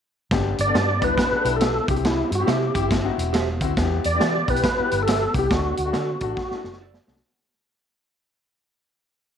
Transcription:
0.31 fingered electric bass G1, upright piano B3 D4 G4, kick, snare, closed hi-hat
0.58 fingered electric bass G1, tonewheel organ D5, closed hi-hat
0.67 upright piano B3 D4 A4
0.74 fingered electric bass G2, clean electric guitar D4 G4 B4, snare, closed hi-hat
1.01 fingered electric bass D2, hollow-body jazz guitar G3 B3, upright piano B3 D4 E4, tonewheel organ B4, kick, closed hi-hat
1.18 hollow-body jazz guitar B3 D4, kick, snare, closed hi-hat
1.30 upright piano B3 D4 G#4, muted fingered electric bass stroke
1.36 upright piano A4
1.45 fingered electric bass B1, hollow-body jazz guitar E4 G4, closed hi-hat
1.56 tonewheel organ A4
1.60 clean electric guitar D4 G4 B4, snare, closed hi-hat
1.88 fingered electric bass C2, upright piano C4 E4 G4, tonewheel organ G4, kick, closed hi-hat
1.96 closed hi-hat
2.05 tonewheel organ E4, snare, closed hi-hat
2.31 fingered electric bass G2, tonewheel organ F#4, closed hi-hat
2.40 upright piano C4 E4 G4
2.47 fingered electric bass C3, hollow-body jazz guitar C4 E4, clean electric guitar G4 C5 E5, tonewheel organ G4, snare, closed hi-hat
2.74 fingered electric bass G1, upright piano C4 E4 G4, hollow-body jazz guitar E4 G4, kick, closed hi-hat
2.91 hollow-body jazz guitar C4 E4, kick, snare, closed hi-hat
3.03 upright piano C4 D#4 F#4
3.10 upright piano E4
3.18 fingered electric bass E1, closed hi-hat
3.33 clean electric guitar G4 C5 E5, snare, closed hi-hat
3.61 fingered electric bass D2, upright piano C4 E4 F#4, kick, closed hi-hat
3.77 fingered electric bass E2, upright piano B3 E4 G4, kick, snare, closed hi-hat
4.04 fingered electric bass E2, tonewheel organ D5, closed hi-hat
4.15 upright piano B3 E4 G4
4.20 fingered electric bass E3, clean electric guitar G4 B4 E5, snare, closed hi-hat
4.48 fingered electric bass B1, upright piano B3 E4 G4, tonewheel organ B4, kick, closed hi-hat
4.56 closed hi-hat
4.64 kick, snare, closed hi-hat
4.77 upright piano B3 E4 F#4, muted fingered electric bass stroke
4.84 upright piano G4
4.91 fingered electric bass G1, closed hi-hat
5.03 tonewheel organ A4
5.07 clean electric guitar G4 B4 E5, snare, closed hi-hat
5.34 fingered electric bass C2, upright piano B3 E4 G4, kick, closed hi-hat
5.39 tonewheel organ G4
5.50 fingered electric bass D2, upright piano A3 D4 F#4, tonewheel organ F#4, kick, snare, closed hi-hat
5.77 fingered electric bass D2, closed hi-hat
5.85 upright piano A3 D4 F#4
5.93 fingered electric bass D3, clean electric guitar F#4 A4 D5, snare, closed hi-hat
6.20 fingered electric bass A1, upright piano A3 D4 F#4, kick, closed hi-hat
6.37 kick, snare
6.51 upright piano A3 D4 E4, muted fingered electric bass stroke, snare
6.58 upright piano F#4
6.64 fingered electric bass F#1, snare
6.73 snare
6.81 clean electric guitar F#4 A4 D5
6.94 snare
7.07 fingered electric bass C2, upright piano A3 D4 F#4, snare
7.16 snare

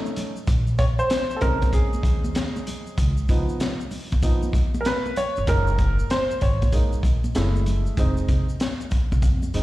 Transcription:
Already playing: upright piano A3 C#4 D#4
0.06 shaker
0.16 closed hi-hat, low conga, shaker
0.36 shaker
0.47 upright bass A#1, kick, closed hi-hat, shaker
0.67 shaker
0.79 upright piano C#5, kick, closed hi-hat, high conga, shaker
0.99 upright piano C5, shaker
1.10 snare, closed hi-hat, shaker
1.30 shaker
1.36 upright piano A4
1.41 upright bass C2, upright piano G#3 C4 C#4 D#4 A#4, kick, closed hi-hat, low conga, shaker
1.62 kick, closed hi-hat, high conga, shaker
1.73 upright piano G#4, kick, closed hi-hat, shaker
1.93 muted upright bass stroke, high conga, shaker
2.03 upright bass D#2, kick, closed hi-hat, low conga, shaker
2.24 high conga, shaker
2.35 snare, closed hi-hat, shaker
2.56 high conga, shaker
2.67 closed hi-hat, low conga, shaker
2.87 shaker
2.98 upright bass C#2, kick, closed hi-hat, shaker
3.17 shaker
3.29 upright bass C#2, upright piano F3 B3 D#4, kick, closed hi-hat, high conga, shaker
3.49 shaker
3.60 snare, closed hi-hat, shaker
3.80 shaker
3.91 open hi-hat, low conga, shaker
4.12 upright bass B1, kick, closed hi-hat, high conga, shaker
4.22 upright piano F3 B3 D#4, kick, closed hi-hat, shaker
4.43 high conga, shaker
4.53 kick, closed hi-hat, low conga, shaker
4.74 high conga, shaker
4.81 upright piano A#4
4.85 upright piano B4, snare, closed hi-hat, shaker
5.06 high conga, shaker
5.16 upright piano C#5, closed hi-hat, low conga, shaker
5.36 upright bass G1, shaker
5.47 upright bass F#1, upright piano G#3 A#3 D#4 A#4, kick, closed hi-hat, shaker
5.67 shaker
5.78 kick, closed hi-hat, high conga, shaker
5.99 shaker
6.10 upright piano C5, snare, closed hi-hat, shaker
6.31 shaker
6.41 upright bass G#1, upright piano C#5, kick, closed hi-hat, low conga, shaker
6.62 kick, closed hi-hat, high conga, shaker
6.72 upright piano G#3 A#3 D#4, kick, closed hi-hat, shaker
6.93 muted upright bass stroke, high conga, shaker
7.03 upright bass A#1, kick, closed hi-hat, low conga, shaker
7.24 high conga, shaker
7.35 upright bass F#1, upright piano G#3 A3 E4, snare, closed hi-hat, shaker
7.56 high conga, shaker
7.66 closed hi-hat, low conga, shaker
7.86 shaker
7.97 upright bass F1, upright piano G#3 C4 D#4, kick, closed hi-hat, shaker
8.17 shaker
8.28 upright bass F1, kick, closed hi-hat, high conga, shaker
8.49 shaker
8.60 snare, closed hi-hat, shaker
8.81 shaker
8.91 kick, closed hi-hat, low conga, shaker
9.12 upright bass C2, kick, high conga, shaker
9.22 upright bass F2, kick, closed hi-hat, shaker
9.43 high conga, shaker
9.54 upright bass F1, upright piano G#3 C4 D#4, closed hi-hat, low conga, shaker

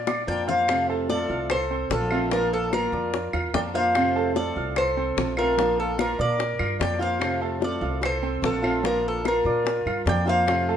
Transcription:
Already playing: upright bass A#2, flute D5, cuban tres F5
0.07 grand piano D4 D5 D6, high bongo, claves
0.27 upright bass F2, steel-string acoustic guitar F3 A#3 D4 F4, flute D5, cuban tres G5
0.47 steel-string acoustic guitar A#3 D4 F4, grand piano F4 F5 F6, flute C5, cuban tres F5, low bongo
0.68 steel-string acoustic guitar C3 F3 A3 C4 F4, high bongo, claves
0.89 grand piano A3 A4 A5
1.09 steel-string acoustic guitar F3 A3 C4 F4, flute A4, cuban tres D5, high bongo
1.29 upright bass C2, grand piano F4 F5 F6
1.50 flute A4, cuban tres C5, muted steel-string acoustic guitar stroke, high bongo, claves
1.71 grand piano C4 C5 C6
1.90 upright bass A#1, steel-string acoustic guitar F3 A3 C4 F4, flute F4, cuban tres A4, high bongo, low bongo
2.11 steel-string acoustic guitar F3 A3 C4 F4, grand piano F4 F5 F6, claves
2.31 steel-string acoustic guitar F3 A#3 D4 F4, grand piano F3 F4 F5, flute F4, cuban tres A#4, high bongo
2.52 flute F4, cuban tres A4
2.71 steel-string acoustic guitar F3 A#3 D4 F4, grand piano A#3 A#4 A#5, flute F4, cuban tres A#4, high bongo, claves
2.92 upright bass F2, grand piano D4 D5 D6, high bongo
3.13 muted steel-string acoustic guitar stroke, high bongo
3.33 upright bass E2, grand piano F4 F5 F6, high bongo, claves
3.54 upright bass F2, steel-string acoustic guitar F3 A#3 D4 F4, grand piano D4 D5 D6, flute D5, cuban tres G5, high bongo, low bongo
3.74 steel-string acoustic guitar A#3 D4 F4, grand piano F4 F5 F6, flute C5, cuban tres F5, high bongo
3.95 steel-string acoustic guitar C3 F3 A3 C4 F4, high bongo, claves
4.16 grand piano A3 A4 A5
4.35 steel-string acoustic guitar F3 A3 C4 F4, flute A4, cuban tres D5, high bongo
4.56 upright bass C2, grand piano F4 F5 F6
4.76 flute A4, cuban tres C5, muted steel-string acoustic guitar stroke, high bongo, claves
4.97 grand piano C4 C5 C6
5.17 upright bass A#1, steel-string acoustic guitar F3 A3 C4 F4, high bongo, low bongo
5.37 steel-string acoustic guitar F3 A3 C4 F4, grand piano F4 F5 F6, flute F4, cuban tres A#4, claves
5.57 steel-string acoustic guitar F3 A#3 D4 F4, grand piano F3 F4 F5, high bongo
5.79 flute F4, cuban tres A4
5.98 steel-string acoustic guitar F3 A#3 D4 F4, grand piano A#3 A#4 A#5, flute F4, cuban tres A#4, high bongo, claves
6.18 upright bass A#2, grand piano D4 D5 D6, flute A#4, cuban tres D5, high bongo
6.39 muted steel-string acoustic guitar stroke, high bongo
6.59 upright bass G2, grand piano F4 F5 F6, high bongo, claves
6.79 upright bass F2, steel-string acoustic guitar F3 A#3 D4 F4, grand piano D4 D5 D6, flute D5, cuban tres G5, high bongo, low bongo
6.99 steel-string acoustic guitar A#3 D4 F4, grand piano F4 F5 F6, flute C5, cuban tres F5, high bongo
7.19 steel-string acoustic guitar C3 F3 A3 C4 F4, high bongo, claves
7.41 grand piano A3 A4 A5
7.60 steel-string acoustic guitar F3 A3 C4 F4, flute A4, cuban tres D5, high bongo
7.81 upright bass C2, grand piano F4 F5 F6
8.01 flute A4, muted steel-string acoustic guitar stroke, high bongo, claves
8.05 cuban tres C5
8.23 grand piano C4 C5 C6
8.42 upright bass A#1, steel-string acoustic guitar F3 A3 C4 F4, flute F4, cuban tres A4, high bongo, low bongo
8.62 steel-string acoustic guitar F3 A3 C4 F4, grand piano F4 F5 F6, claves
8.83 steel-string acoustic guitar F3 A#3 D4 F4, grand piano F3 F4 F5, flute F4, cuban tres A#4, high bongo
9.05 flute F4, cuban tres A4
9.24 steel-string acoustic guitar F3 A#3 D4 F4, grand piano A#3 A#4 A#5, flute F4, high bongo, claves
9.28 cuban tres A#4
9.45 upright bass A#2, grand piano D4 D5 D6, high bongo
9.65 muted steel-string acoustic guitar stroke, high bongo
9.86 upright bass G2, grand piano F4 F5 F6, high bongo, claves
10.05 upright bass F2, steel-string acoustic guitar F3 A#3 D4 F4, grand piano D4 D5 D6, flute D5, high bongo, low bongo
10.09 cuban tres G5
10.25 steel-string acoustic guitar A#3 D4 F4, grand piano F4 F5 F6, flute C5, cuban tres F5, high bongo
10.46 steel-string acoustic guitar C3 F3 A3 C4 F4, high bongo, claves
10.69 grand piano A3 A4 A5

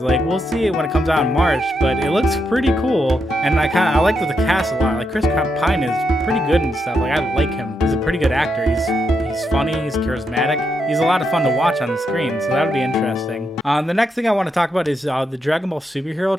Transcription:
Already playing: kora A2 A3 C#5
0.09 kora D3 F#4, djembe bass
0.19 djembe tone
0.31 kora E4
0.41 djembe slap
0.52 djembe slap
0.63 djembe slap, djembe tone
0.74 kora F#4
0.95 kora E4, djembe bass
1.06 djembe slap, djembe tone
1.16 kora D3 G4
1.38 kora D5, flute G5, djembe bass
1.49 djembe tone
1.55 flute A5
1.59 flute G5
1.72 flute F#5
1.76 flute G5
1.81 kora G2, djembe bass
1.92 djembe tone
2.02 kora B4, djembe slap
2.23 kora G3, djembe bass
2.34 djembe tone
2.56 djembe slap
2.66 kora A2 C#5, djembe bass
2.78 djembe tone
2.88 kora B4
2.99 djembe slap
3.10 djembe slap, djembe bass
3.21 djembe slap, djembe tone
3.29 kora C#4, flute G5
3.52 kora B4, djembe bass
3.63 djembe slap, djembe tone
3.73 kora A2 D5, flute B5
3.77 flute A5
3.95 kora E5, djembe bass
4.06 djembe slap, djembe tone
4.16 kora B4, flute F#5
4.37 kora A3, flute E5, djembe bass
4.49 djembe tone
4.59 kora C#5, flute E5, djembe slap
4.80 kora A3, djembe bass
4.92 djembe tone
5.13 djembe slap
5.23 kora D3 F#4, flute D5, djembe bass
5.34 djembe tone
5.45 kora E4
5.56 djembe slap
5.66 flute F#5, djembe slap, djembe bass
5.77 djembe slap, djembe tone
5.87 kora F#4, flute F#5
6.09 kora E4, djembe bass
6.20 djembe slap, djembe tone
6.30 kora D3 G4, flute A5
6.52 kora D5, flute G5, djembe bass
6.64 djembe slap, djembe tone
6.73 kora A4, flute G5
6.95 kora G2, flute A5, djembe bass
7.16 kora B4, flute G5, djembe slap
7.38 kora G3, djembe bass
7.49 djembe tone
7.81 kora A2 C#5, djembe slap, djembe bass
7.91 djembe tone
8.02 kora B4
8.13 djembe slap
8.24 djembe slap, djembe bass
8.34 djembe slap, djembe tone
8.44 kora C#4, flute E5
8.66 kora B4, djembe bass
8.77 djembe slap, djembe tone
8.87 kora A2 D5, flute F#5
9.09 kora E5, flute E5, djembe bass
9.20 djembe slap, djembe tone
9.26 kora B4, flute F#5
9.30 flute E5
9.43 flute D5
9.47 kora A3, flute E5
9.52 djembe bass
9.62 djembe tone
9.72 kora C#5, djembe slap
9.94 kora A3, djembe bass
10.06 djembe bass
10.16 djembe slap
10.27 djembe slap
10.37 kora D3 F#4, flute F#5
10.58 kora G4
10.80 flute E5
11.01 kora D4 F#4, flute F#5
11.23 kora G4, flute E5
11.44 kora D3
11.66 flute D5
11.87 flute B4, kora C#5
12.08 kora G2
12.29 kora B4, flute D5
12.51 kora G3
12.72 flute G5
12.94 kora A2 C#5
13.15 kora D5
13.58 kora C#4 A4

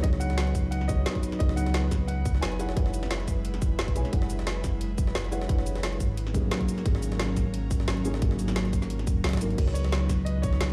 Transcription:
Already playing: analog synth pad F#3 D#4 B4, felt piano B3 D#4 F#4 G#4 C#5
0.02 sub bass C#2, felt piano B3 D#4 F#4 G#4 C#5, grand piano D#5, kick, closed hi-hat
0.13 snare
0.20 grand piano F#5, closed hi-hat, cabasa
0.30 snare, closed hi-hat
0.38 snare, closed hi-hat
0.47 closed hi-hat
0.55 sub bass C#2, kick, closed hi-hat, cabasa
0.71 grand piano F#5, closed hi-hat
0.81 snare
0.88 felt piano B3 D#4 F#4 G#4 C#5, grand piano D#5, kick, closed hi-hat, cabasa
1.06 snare, closed hi-hat
1.15 kick, closed hi-hat
1.23 closed hi-hat, cabasa
1.32 snare, closed hi-hat
1.39 sub bass C#2, felt piano B3 D#4 F#4 G#4 C#5, grand piano D#5, kick, closed hi-hat
1.49 snare
1.56 grand piano F#5, closed hi-hat, cabasa
1.66 snare, closed hi-hat
1.74 snare, closed hi-hat
1.91 sub bass C#2, kick, snare, closed hi-hat, cabasa
2.07 grand piano F#5, closed hi-hat
2.25 kick, closed hi-hat, cabasa
2.35 snare
2.41 sub bass F#1, grand piano G#5, snare, closed hi-hat
2.52 closed hi-hat
2.59 analog synth pad G#3 E4, felt piano E4 G#4 B4 C#5 F#5, closed hi-hat, cabasa
2.69 snare
2.75 sub bass F#1, felt piano E4 G#4 B4 C#5 F#5, kick, closed hi-hat
2.86 snare
2.94 closed hi-hat, cabasa
3.03 snare, closed hi-hat
3.11 snare, closed hi-hat
3.20 closed hi-hat
3.28 sub bass F#1, kick, closed hi-hat, cabasa
3.45 closed hi-hat
3.54 snare, closed hi-hat
3.62 kick, closed hi-hat, cabasa
3.79 sub bass F#1, snare, closed hi-hat
3.88 kick, closed hi-hat
3.95 sub bass B1, felt piano E4 G#4 B4 C#5 G#5, closed hi-hat, cabasa
4.05 snare, closed hi-hat
4.11 sub bass F#1, felt piano E4 G#4 B4 F#5, kick, closed hi-hat
4.22 snare
4.30 closed hi-hat, cabasa
4.39 snare, closed hi-hat
4.47 snare, closed hi-hat
4.64 sub bass F#1, kick, snare, closed hi-hat, cabasa
4.81 closed hi-hat
4.98 kick, closed hi-hat, cabasa
5.07 snare
5.15 sub bass F#1, snare, closed hi-hat
5.24 closed hi-hat
5.32 felt piano E4 G#4 B4 C#5 F#5, closed hi-hat, cabasa
5.42 snare
5.48 sub bass F#1, felt piano E4 G#4 B4 C#5 F#5, kick, closed hi-hat
5.59 snare
5.66 closed hi-hat, cabasa
5.75 snare, closed hi-hat
5.83 snare, closed hi-hat
5.92 closed hi-hat
6.00 sub bass G#1, kick, closed hi-hat, cabasa
6.17 analog synth pad F#3 C#4 A#4, closed hi-hat
6.27 snare
6.33 felt piano F#3 A#3 C#4 D#4 G#4, kick, closed hi-hat, cabasa
6.51 snare, closed hi-hat
6.61 kick, closed hi-hat
6.69 closed hi-hat, cabasa
6.78 snare, closed hi-hat
6.84 sub bass G#1, felt piano F#3 A#3 C#4 D#4 G#4, kick, closed hi-hat
6.95 snare
7.03 closed hi-hat, cabasa
7.12 snare, closed hi-hat
7.20 snare, closed hi-hat
7.37 sub bass G#1, kick, snare, closed hi-hat, cabasa
7.54 closed hi-hat
7.71 kick, closed hi-hat, cabasa
7.80 snare
7.88 sub bass G#1, snare, closed hi-hat
7.97 closed hi-hat
8.04 felt piano F#3 A#3 C#4 D#4 G#4, closed hi-hat, cabasa
8.14 snare
8.21 sub bass G#1, felt piano F#3 A#3 C#4 D#4 G#4, kick, closed hi-hat
8.31 snare
8.39 closed hi-hat, cabasa
8.48 snare, closed hi-hat, cabasa
8.56 snare, closed hi-hat
8.65 closed hi-hat
8.73 sub bass G#1, kick, closed hi-hat, cabasa
8.82 snare, cabasa
8.90 closed hi-hat
8.99 snare, closed hi-hat
9.07 sub bass D#1, kick, closed hi-hat, cabasa
9.24 sub bass C#2, snare, closed hi-hat
9.29 snare, closed hi-hat
9.33 sub bass G#1, kick, snare, closed hi-hat
9.37 felt piano F#3 A#3, snare, closed hi-hat
9.41 felt piano C#4 D#4 A#4, closed hi-hat, cabasa
9.50 closed hi-hat
9.57 sub bass C#2, felt piano B3 D#4 F#4 G#4 C#5, analog synth pad D#4 B4, kick, closed hi-hat, crash
9.68 snare
9.74 grand piano C#5, closed hi-hat, cabasa
9.84 snare, closed hi-hat
9.92 snare, closed hi-hat
10.09 sub bass C#2, kick, snare, closed hi-hat, cabasa
10.25 grand piano D#5, closed hi-hat
10.42 grand piano C#5, kick, closed hi-hat, cabasa
10.53 snare
10.61 sub bass C#2, snare, closed hi-hat

